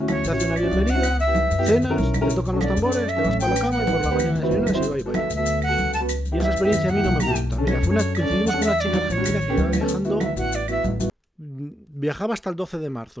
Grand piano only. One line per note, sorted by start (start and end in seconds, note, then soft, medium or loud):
0.00 0.23 C#4 medium
0.00 0.23 E4 medium
0.00 0.23 F#4 medium
0.32 0.54 C#4 medium
0.32 0.54 E4 medium
0.32 0.54 F#4 medium
0.63 0.86 C#4 medium
0.63 0.86 E4 medium
0.63 0.86 F#4 medium
0.95 1.03 C#4 medium
0.95 1.03 E4 medium
0.95 1.03 F#4 medium
1.27 1.49 B3 medium
1.27 1.49 E4 medium
1.27 1.49 G4 medium
1.58 1.66 B3 loud
1.58 1.67 E4 medium
1.58 1.67 G4 loud
1.90 2.12 C#4 medium
1.90 2.12 E4 medium
1.90 2.12 A#4 loud
2.21 2.29 C#4 loud
2.21 2.30 E4 medium
2.21 2.30 A#4 loud
2.53 2.75 C#4 medium
2.53 2.75 D4 medium
2.53 2.76 A4 loud
2.85 3.07 C#4 medium
2.85 3.07 D4 medium
2.85 3.07 A4 medium
3.16 3.38 C#4 medium
3.16 3.39 D4 medium
3.16 3.39 A4 medium
3.48 3.56 C#4 medium
3.48 3.56 D4 medium
3.48 3.56 B4 loud
3.79 4.02 C4 medium
3.79 4.02 G4 medium
3.79 4.02 B4 medium
4.11 4.19 C4 loud
4.11 4.19 G4 loud
4.11 4.19 B4 loud
4.42 4.65 C4 loud
4.42 4.65 E4 medium
4.42 4.65 F#4 medium
4.42 4.65 B4 loud
4.74 4.82 C4 loud
4.74 4.82 E4 loud
4.74 4.82 F#4 medium
4.74 4.82 C5 loud
5.06 5.28 B3 medium
5.06 5.28 F#4 medium
5.06 5.28 A4 medium
5.37 5.60 B3 medium
5.37 5.60 F#4 medium
5.37 5.60 A4 medium
5.68 5.91 B3 medium
5.68 5.91 F#4 medium
5.68 5.91 A4 medium
6.00 6.09 B3 medium
6.00 6.09 F#4 medium
6.00 6.09 B4 medium
6.32 6.54 B3 medium
6.32 6.54 E4 medium
6.32 6.55 G4 medium
6.63 6.72 B3 medium
6.63 6.72 E4 medium
6.63 6.72 G4 medium
6.95 7.18 A#3 medium
6.95 7.18 E4 medium
6.95 7.18 G4 medium
7.27 7.35 A#3 medium
7.27 7.35 E4 medium
7.27 7.36 G4 loud
7.58 7.81 C#4 medium
7.58 7.81 D4 medium
7.58 7.81 A4 medium
7.91 8.13 C#4 medium
7.91 8.13 D4 medium
7.91 8.13 A4 medium
8.22 8.44 C#4 medium
8.22 8.45 D4 medium
8.22 8.45 A4 medium
8.54 8.62 C#4 medium
8.54 8.62 D4 medium
8.54 8.62 A4 loud
8.86 9.08 G3 medium
8.86 9.08 D4 medium
8.86 9.08 F#4 medium
9.18 9.25 G3 medium
9.18 9.26 D4 medium
9.18 9.26 F#4 loud
9.49 9.71 B3 loud
9.49 9.72 C#4 medium
9.49 9.72 G4 loud
9.80 9.89 B3 loud
9.80 9.89 C#4 medium
9.80 9.89 A4 loud
10.05 10.27 B3 medium
10.05 10.27 E4 medium
10.05 10.27 F#4 loud
10.36 10.59 B3 medium
10.36 10.58 E4 medium
10.36 10.59 F#4 medium
10.68 10.90 B3 medium
10.68 10.90 E4 medium
10.68 10.90 F#4 medium
11.00 11.10 B3 medium
11.00 11.10 E4 medium
11.00 11.10 F#4 medium